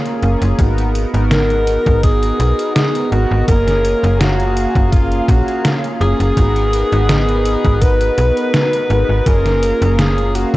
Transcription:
Already playing: A#3 C#4 F4 G#4 A#4 F5 A#5
0.06 closed hi-hat
0.22 F#1 A#3 C#4 F4 G#4, closed hi-hat
0.42 F#1, closed hi-hat
0.58 G#1 B3 D#4 F#4 A#4 D#5, kick, closed hi-hat
0.78 closed hi-hat
0.95 closed hi-hat
1.13 G#1 B3 D#4 F#4 A#4, closed hi-hat
1.31 A#4, snare, closed hi-hat
1.50 closed hi-hat
1.67 closed hi-hat
1.86 G#1, kick, closed hi-hat
2.03 G#4, kick, closed hi-hat
2.23 closed hi-hat
2.40 B1, closed hi-hat
2.59 closed hi-hat
2.75 G#4, snare, closed hi-hat
2.95 closed hi-hat
3.11 G#1 B3 D#4 F#4 A#4, closed hi-hat
3.31 G#1
3.47 F#1 A#3 C#4 F4 G#4 A#4 F5 A#5, kick, closed hi-hat
3.68 snare, closed hi-hat
3.85 closed hi-hat
4.02 F#1 A#3 C#4 G#4 F5, closed hi-hat
4.20 F#4, snare, closed hi-hat
4.40 closed hi-hat
4.57 closed hi-hat
4.75 F#1, kick, closed hi-hat
4.92 F4, kick, closed hi-hat
5.12 closed hi-hat
5.28 A#1 F#4, kick, closed hi-hat
5.48 closed hi-hat
5.65 snare, closed hi-hat
5.84 closed hi-hat
6.00 F#1 A#3 C#4 F4 G#4, closed hi-hat
6.20 F#1, closed hi-hat
6.36 G#1 B3 D#4 F#4 G#4 A#4 D#5, kick, closed hi-hat
6.56 closed hi-hat
6.73 closed hi-hat
6.91 G#1 B3 D#4 F#4 B4, closed hi-hat
7.09 snare, closed hi-hat
7.29 closed hi-hat
7.45 closed hi-hat
7.65 G#1, kick, closed hi-hat
7.82 B4, kick, closed hi-hat
8.01 closed hi-hat
8.18 B1, closed hi-hat
8.37 closed hi-hat
8.54 snare, closed hi-hat
8.73 closed hi-hat
8.90 G#1 B3 D#4 F#4 B4, closed hi-hat
9.09 G#1
9.26 F#1 A#3 C#4 F4 G#4 A#4 F5 A#5, kick, closed hi-hat
9.46 snare, closed hi-hat
9.63 closed hi-hat
9.80 F#1 A#3 C#4 G#4 F5, closed hi-hat
9.99 G#4, snare, closed hi-hat
10.18 closed hi-hat
10.35 F#4, closed hi-hat

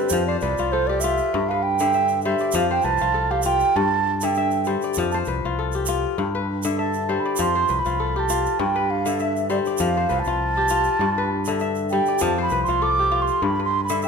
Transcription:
Already playing: G2 D3 G3 C4 B4 E5
0.09 F2 F3 C5, shaker
0.27 C5 D5
0.40 C2 B4 D5, shaker
0.57 C2 F4, shaker
0.72 A4 C5
0.87 G4 D5
1.00 F4 E5, shaker
1.17 shaker
1.34 G2
1.48 B4 F5
1.63 G5
1.79 D3 E5, shaker
1.93 E5, shaker
2.08 shaker
2.21 G3 E5, shaker
2.26 C5
2.38 D5, shaker
2.52 F2 F3 F5, shaker
2.71 C5 G5
2.82 C2 B4 A5, shaker
2.98 F4, shaker
3.02 C2
3.14 A4
3.31 G4 F5
3.42 F4 G5, shaker
3.60 shaker
3.76 G2 A5
4.21 D3 E5 G5, shaker
4.34 E5, shaker
4.51 shaker
4.65 G3 C5, shaker
4.82 D5, shaker
4.94 F2, shaker
4.98 F3
5.12 C5 A5, shaker
5.25 C2 B4, shaker
5.45 C2 F4
5.59 A4
5.72 G4, shaker
5.86 F4, shaker
6.18 G2
6.35 B4
6.63 D3 E5, shaker
6.78 E5 A5
6.93 shaker
7.09 G3 C5
7.20 B5
7.25 D5
7.36 F2 F3 C6, shaker
7.55 C5
7.68 C2 B4, shaker
7.79 B5
7.85 C2 F4, shaker
8.00 A4
8.16 G4 A5
8.29 F4, shaker
8.46 shaker
8.59 G2 G5
8.76 B4
8.90 F5
9.06 D3 E5, shaker
9.19 E5, shaker
9.36 shaker
9.50 G3 C5 D5, shaker
9.65 D5, shaker
9.77 F2 F3 F5, shaker
9.97 C5
10.09 C2 B4, shaker
10.19 A5
10.24 C2 F4, shaker
10.57 G4
10.68 F4, shaker
10.84 shaker
10.99 G2
11.18 B4
11.45 D3 E5, shaker
11.59 E5, shaker
11.75 shaker
11.89 G3 G5, shaker
12.06 D5, shaker
12.19 F2 F3 A5, shaker
12.38 C5 B5
12.49 C2 B4, shaker
12.64 C6, shaker
12.68 C2 F4
12.82 A4 D6
12.99 G4
13.12 F4
13.22 C6
13.28 shaker
13.42 G2 B5
13.59 B4
13.65 C6
13.84 B5
13.89 D3 E5, shaker
14.02 E5 G5, shaker

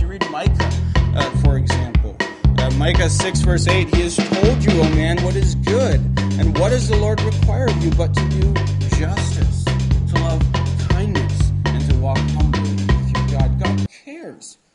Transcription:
0.21 cross-stick, closed hi-hat
0.46 E1, kick
0.60 cross-stick
0.71 closed hi-hat
0.95 F1, kick, cross-stick
1.21 cross-stick, closed hi-hat
1.34 C2
1.45 kick
1.59 F1
1.70 cross-stick, closed hi-hat
1.95 kick
2.20 cross-stick, closed hi-hat
2.44 C2, kick
2.58 cross-stick
2.70 closed hi-hat
2.94 G1, kick, cross-stick
3.20 cross-stick, closed hi-hat
3.34 D2
3.44 kick
3.59 G1
3.69 cross-stick, closed hi-hat
3.93 kick, snare
4.18 snare
4.32 snare
4.43 D2, kick, snare
4.68 snare
4.82 snare
4.93 C2, kick, cross-stick, closed hi-hat
5.18 C2, cross-stick, closed hi-hat
5.31 closed hi-hat
5.42 kick, closed hi-hat
5.67 G2, cross-stick, closed hi-hat
5.80 closed hi-hat
5.91 C2, kick, closed hi-hat
6.17 G2, cross-stick, closed hi-hat
6.31 closed hi-hat
6.42 kick, closed hi-hat
6.55 C2, cross-stick
6.68 closed hi-hat
6.81 closed hi-hat
6.92 G1, kick, cross-stick, closed hi-hat
7.18 G1, cross-stick, closed hi-hat
7.32 closed hi-hat
7.42 kick, closed hi-hat
7.66 D2, cross-stick, closed hi-hat
7.81 closed hi-hat
7.92 G1, kick, closed hi-hat
8.16 D2, cross-stick, closed hi-hat
8.31 closed hi-hat
8.42 kick, closed hi-hat
8.53 G1, cross-stick
8.67 closed hi-hat
8.81 closed hi-hat
8.92 F1, kick, cross-stick, closed hi-hat
9.17 F1, cross-stick, closed hi-hat
9.31 closed hi-hat
9.42 kick, closed hi-hat
9.66 C2, cross-stick, closed hi-hat
9.79 closed hi-hat
9.91 F1, kick, closed hi-hat
10.15 C2, cross-stick, closed hi-hat
10.29 closed hi-hat
10.41 kick, closed hi-hat
10.54 F1, cross-stick
10.66 closed hi-hat
10.79 closed hi-hat
10.90 G1, kick, cross-stick, closed hi-hat
11.15 G1, cross-stick, closed hi-hat
11.29 closed hi-hat
11.40 kick, closed hi-hat
11.64 D2, cross-stick, closed hi-hat
11.80 closed hi-hat
11.90 G1, kick, closed hi-hat
12.15 D2, cross-stick, closed hi-hat
12.28 closed hi-hat
12.40 kick, closed hi-hat
12.53 G2, cross-stick
12.65 closed hi-hat
12.78 closed hi-hat
12.89 C2, kick, cross-stick, closed hi-hat
13.15 C2, cross-stick, closed hi-hat
13.28 closed hi-hat
13.40 kick, closed hi-hat
13.65 G2, cross-stick, closed hi-hat
13.78 closed hi-hat

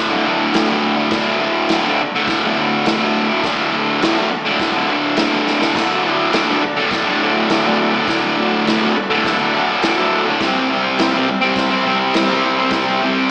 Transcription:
Already playing: A2
0.10 A2 D3
0.26 D2 A2 D3
0.53 D2 A2 D3, snare, crash
0.69 A2 D3
0.97 A2 D3
1.11 D2 A2, kick, snare, crash
1.16 D3
1.40 D2 A2 D3
1.69 D2 A2, snare, crash
1.73 D3
1.85 A2 D3
2.02 muted distorted electric guitar stroke
2.15 A2 D3
2.27 kick, snare, crash
2.44 A2 D3
2.57 D2 A2
2.61 D3
2.85 D2 A2 D3, snare, crash
3.01 A2 D3
3.29 A2 D3
3.43 D2 A2, kick, snare, crash
3.48 D3
3.73 D2 A2 D3
4.02 D2 A2 D3, snare, crash
4.16 A2 D3
4.32 muted distorted electric guitar stroke
4.46 A2 D3
4.60 kick, snare, crash
4.73 D3
4.77 A2
4.89 D2 A2 D3
5.16 D2 A2 D3, snare, crash
5.32 A2 D3
5.47 snare
5.60 A2 D3, snare
5.73 D2 A2 D3 F#4 A4 D5, kick, snare, splash, crash
6.03 D2 A2 D3
6.32 D2 A2 D3 F#4 A4 D5, snare, crash
6.47 A2 D3
6.63 muted distorted electric guitar stroke
6.76 A2 D3
6.91 F#4 A4 D5, kick, snare, crash
7.05 A2 D3
7.21 D2 A2 D3
7.48 D2 A2 F#4 A4 D5, snare, crash
7.53 D3
7.65 A2 D3
7.93 D3
7.97 A2
8.07 D2 A2 D3 F#4 A4 D5, kick, snare, crash
8.37 D2 A2 D3
8.66 D2 A2 D3 F#4 A4 B4, snare, crash
8.82 A2 D3
8.97 muted distorted electric guitar stroke
9.10 A2 D3
9.24 F#4 A4 D5, kick, snare, crash
9.38 A2 D3
9.54 D2 A2 D3
9.82 D2 A2 F#4 A4 D5, snare, crash
9.87 D3
9.98 A2 D3
10.25 D3
10.29 A2
10.39 C3 G3 G4 C5 E5, kick, snare, crash
10.44 C4
10.71 C3 G3 C4
10.96 C3 G4 C5 E5, crash
11.00 G3 C4, snare
11.14 G3 C4
11.29 muted distorted electric guitar stroke
11.41 G3 C4
11.54 G4 C5 E5, kick, snare, crash
11.71 G3 C4
11.85 C3 G3 C4
12.13 C3 G3 G4 C5 E5, snare, crash
12.18 C4
12.29 G3 C4
12.58 G3 C4
12.71 C3 G3 G4 C5 E5, kick, snare, crash
12.75 C4
13.02 C3 G3 C4

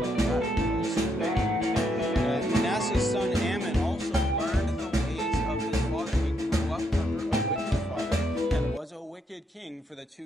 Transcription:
0.01 B2 F#3 A3 B3 F#4 D5, snare
0.15 A#1 B2 D#3 G#3 A3 B3 F#4 D5, snare, hi-hat pedal
0.28 B4
0.41 B2 G#3 A3 B3 F#4 A4, muted upright bass stroke, snare
0.56 A1 A2 E3 A3 C#4 E4, kick, snare
0.80 A2 E3 A3 C#4 E4, muted upright bass stroke, snare
0.90 snare
0.95 C#2 A2 E3 F#3 A3 C#4 E4, snare, hi-hat pedal
1.20 A2 F#3 A3 C#4 E4 C#5 F#5, snare
1.35 G#2 A2 E3 A3 C#4 E4 C#5 F#5, kick, snare
1.60 A2 E3 A3 C#4 E4 C#5 F#5, muted upright bass stroke, snare
1.74 A2 E3 F#3 A3 C#4 E4 B4 E5, snare, hi-hat pedal
1.98 A2 F#3 A3 C#4 E4 B4 E5, muted upright bass stroke, snare
2.13 B2 D#3 F#3 A3 B3 F#4 B4 E5, kick, snare
2.37 B2 F#3 A3 B3 F#4 A4 C#5, muted upright bass stroke, snare
2.48 snare
2.52 A2 B2 D#3 G#3 A3 B3 F#4 A4 C#5, snare, hi-hat pedal
2.79 B2 G#3 A3 B3 F#4 A4 C#5, muted upright bass stroke, snare
2.93 G#2 B2 D#3 F#3 A3 B3 F#4 B4, kick, snare
3.19 B2 F#3 A3 B3 F#4, muted upright bass stroke, snare
3.34 F#2 B2 D#3 G#3 A3 B3 F#4, snare, hi-hat pedal
3.59 B2 G#3 A3 B3 F#4, muted upright bass stroke, snare
3.74 E2 B2 E3 G#3 B3 E4, kick, snare
3.98 E3 G#3 B3 E4, muted upright bass stroke, snare
4.13 C#2 E2 B2 E3 G#3 B3 E4 G5, snare, hi-hat pedal
4.38 E3 G#3 B3 E4 E5, muted upright bass stroke, snare
4.46 snare
4.53 D#2 E3 G#3 B3 E4 D5, kick, snare
4.78 E3 G#3 B3 E4 E5, muted upright bass stroke, snare
4.93 B1 E2 B2 E3 G#3 B3 E4 D5, snare, hi-hat pedal
5.18 E3 G#3 B3 E4 A4, muted upright bass stroke, snare
5.33 A1 A2 E3 A3 C#4 E4, kick, snare
5.57 A3 C#4 E4, muted upright bass stroke, snare
5.72 B1 A2 E3 A3 C#4 E4, snare, hi-hat pedal
5.97 A3 C#4 E4, muted upright bass stroke, snare
6.05 snare
6.13 C#2 E3 A3 C#4 E4, kick, snare
6.38 A3 C#4 E4, muted upright bass stroke, snare
6.52 D#2 A2 E3 A3 C#4 E4, snare, hi-hat pedal
6.77 A3 C#4 E4, muted upright bass stroke, snare
6.92 E2 B2 E3 G#3 B3 E4, kick, snare
7.17 E3 G#3 B3 E4, snare
7.31 E2 G#2 B2 E3 G#3 B3 E4 G5, snare, hi-hat pedal
7.56 E3 G#3 B3 E4 E5, muted upright bass stroke, snare
7.65 snare
7.71 F#2 E3 G#3 B3 E4 D5, kick, snare
7.96 E3 G#3 B3 E4 E5, muted upright bass stroke, snare
8.11 E2 B2 E3 G#3 B3 E4 D5, snare, hi-hat pedal
8.35 E3 G#3 B3 E4 B4, snare
8.50 B1 B2 D#3 A3 B3 F#4, kick, snare

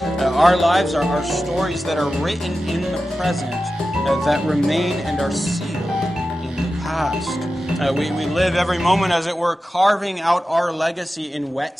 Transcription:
Already playing: C#2
0.04 E4 B4 C#5 E5, high bongo, high conga, short guiro, maracas
0.18 G3 B3 E4 F#4 F#5, high bongo, long guiro, maracas
0.32 high conga, maracas
0.46 E4 B4 C#5 E5, high bongo, high conga, short guiro, claves, maracas
0.59 F#2, high bongo, short guiro, maracas
0.73 E3 A#3 D4 A4 A#4 D5, high bongo, high conga, long guiro, maracas
0.87 C2, high conga
1.01 B1 A4 E5 F#5 A5, low bongo, high conga, short guiro, claves, maracas
1.16 F4 F5, low bongo, short guiro, maracas
1.29 D3 A3 C#4 F#4 B4 D5 F#5, high bongo, high conga, long guiro, claves, maracas
1.43 high conga, maracas
1.57 E4 E5, high bongo, high conga, short guiro, maracas
1.70 F#2, high bongo, low conga, short guiro, claves, maracas
1.85 D4 A4 B4 D5, high bongo, high conga, long guiro, maracas
1.98 D3 A3 C#4, high bongo, high conga, maracas
2.12 E2, high bongo, low bongo, short guiro, claves, maracas
2.27 high bongo, short guiro, maracas
2.40 F#3 G#3 D4, high bongo, high conga, long guiro, maracas
2.55 high conga, maracas
2.68 high bongo, high conga, short guiro, claves, maracas
2.82 B1 C#5, high bongo, high conga, short guiro, maracas
2.96 D5, high bongo, high conga, long guiro, maracas
3.10 D#5, high bongo, high conga, maracas
3.24 A1 E5, high bongo, low bongo, high conga, short guiro, claves, maracas
3.38 F#5, high bongo, short guiro, maracas
3.52 G5, high bongo, high conga, long guiro, claves, maracas
3.66 G#5, high conga
3.79 A5, high bongo, high conga, short guiro, maracas
3.93 E2 G3 B3 C#4 B5, high bongo, low conga, short guiro, claves, maracas
4.07 C#6, high bongo, high conga, low conga, long guiro, maracas
4.21 A5, high bongo, high conga, maracas
4.35 A1 G3 B3 C#4, high bongo, low bongo, high conga, short guiro, claves, maracas
4.49 high bongo, high conga, short guiro, maracas
4.63 G3 B3 C#4, high bongo, high conga, long guiro, maracas
4.73 D#5
4.77 E5, high bongo, high conga
4.91 high conga, short guiro, claves, maracas
5.04 E1 G5, high conga, short guiro, maracas
5.18 F#3 G#3 D4, low bongo, high conga, long guiro, maracas
5.31 G#1, low bongo, high conga
5.46 A1, high conga, short guiro, claves, maracas
5.61 low bongo, short guiro, maracas
5.74 C#3 G3 B3, high bongo, high conga, long guiro, claves
5.88 G5, high bongo, high conga
6.02 high bongo, high conga, short guiro
6.15 E2 A5, high bongo, high conga, low conga, short guiro, claves
6.30 high bongo, high conga, long guiro
6.44 high bongo, high conga
6.57 D2, high bongo, low bongo, high conga, short guiro, claves
6.71 high conga, short guiro
6.86 high bongo, long guiro
6.99 A5, high bongo, high conga
7.13 high bongo, high conga, short guiro, claves
7.26 A1 E3 F#3 C4 C6, high bongo, short guiro
7.41 high bongo, high conga, long guiro
7.54 G1, high conga
7.68 A1, high bongo, low bongo, high conga, short guiro, claves
7.82 high bongo, high conga, short guiro
7.96 C#3 G3 B3, high bongo, long guiro, claves
8.10 F#5, high bongo, high conga
8.24 E5, high bongo, high conga, short guiro
8.38 E2, high bongo, high conga, low conga, short guiro, claves
8.52 high bongo, high conga, low conga, long guiro
8.66 high bongo, high conga
8.79 A1, high bongo, low bongo, high conga, short guiro, claves
8.94 high conga, short guiro
9.08 high bongo, high conga

